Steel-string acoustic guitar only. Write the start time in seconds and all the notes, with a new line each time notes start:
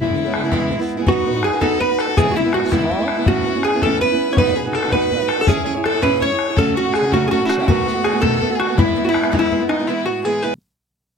Already playing: E3 G#3
0.00 B3 E4
0.16 E3 G#3 B3 E4
0.26 G#3 B3 E4
0.43 G#3 B3 E4
0.52 E3 G#3 B3 E4
0.71 E3 G#3 B3 E4
0.79 G#3 B3 E4
0.97 G#3 B3 E4
1.06 B3 D#4 F#4 B4
1.25 B3 D#4 F#4 B4
1.34 D#4 F#4 B4
1.53 D#4 F#4 B4
1.61 B3 D#4 F#4 B4
1.80 B3 D#4 F#4 B4
1.89 D#4 F#4 B4
2.07 D#4 F#4 B4
2.17 E3 G#3 B3 E4
2.36 E3 G#3 B3 E4
2.45 G#3 B3 E4
2.63 G#3 B3 E4
2.72 E3 G#3 B3 E4
2.90 E3 G#3 B3 E4
2.98 G#3 B3 E4
3.17 G#3 B3 E4
3.27 A2 E3 B3 C#4 E4
3.45 E3 B3 C#4 E4
3.55 B3 C#4 E4
3.73 B3 C#4 E4
3.83 A2 E3 B3 C#4 E4
4.02 E3 B3 C#4 E4
4.11 B3 C#4 E4
4.29 B3 C#4 E4
4.38 B3 D#4 F#4 B4
4.55 B3 D#4 F#4 B4
4.65 D#4 F#4 B4
4.83 D#4 F#4 B4
4.93 B3 D#4 F#4 B4
5.11 B3 D#4 F#4 B4
5.20 D#4 F#4 B4
5.37 D#4 F#4 B4
5.47 C#4 E4 G#4 C#5
5.65 C#4 E4 G#4 C#5
5.74 E4 G#4 C#5
5.92 E4 G#4 C#5
6.02 C#4 E4 G#4 C#5
6.20 C#4 E4 G#4 C#5
6.30 E4 G#4 C#5
6.48 E4 G#4 C#5
6.57 C#3 F#3 A3 C#4 F#4
6.76 F#3 A3 C#4 F#4
6.85 A3 C#4 F#4
7.04 A3 C#4 F#4
7.13 C#3 F#3 A3 C#4 F#4
7.31 F#3 A3 C#4 F#4
7.40 A3 C#4 F#4
7.59 A3 C#4 F#4
7.68 B2 D#3 A3 B3 F#4
7.85 D#3 A3 B3 F#4
7.94 A3 B3 F#4
8.13 A3 B3 F#4
8.22 B2 D#3 A3 B3 F#4
8.41 D#3 A3 B3 F#4
8.50 A3 B3 F#4
8.68 A3 B3 F#4
8.78 E3 G#3 B3 E4
8.96 E3 G#3 B3 E4
9.04 G#3 B3 E4
9.23 G#3 B3 E4
9.31 E3 G#3 B3 E4
9.50 E3 G#3 B3 E4
9.60 G#3 B3 E4
9.79 G#3 B3 E4
9.88 E3 G#3 B3 E4
10.05 G#3 B3 E4
10.24 E3 G#3 B3 E4
10.43 E3 G#3 B3 E4